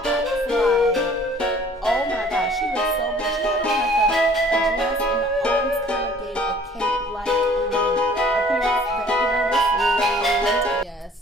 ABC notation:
X:1
M:3/4
L:1/8
Q:1/4=133
K:G#m
V:1 name="Pan flute"
=d ^B A2 B2 | c z e2 f2 | d2 d2 g2 | e e2 c3- |
c4 z2 | z2 B2 B2 | e2 f g e2 | b a g ^e d c |]
V:2 name="Cavaquinho"
[=DA=d^e] z [DAde] z [DAde] z | [FAce] z [FAce] [FAce] [FAce] z | [DG^Bd] z [DGBd] [DGBd] [DGBd] z | [EGce] z [EGce] [EGce] [EGce] z |
[GAdg] z [=GAd=g] z [GAdg] z | [DGBd] z [DGBd] z [DGBd] [DGBd] | [FGBe] z [FGBe] z [FGBe] z | [GBc^e] z [GBce] [GBce] [GBce] [GBce] |]
V:3 name="Trumpet"
z6 | z6 | z6 | z6 |
z6 | z2 G2 G2 | B2 B e B2 | g f ^e c B A |]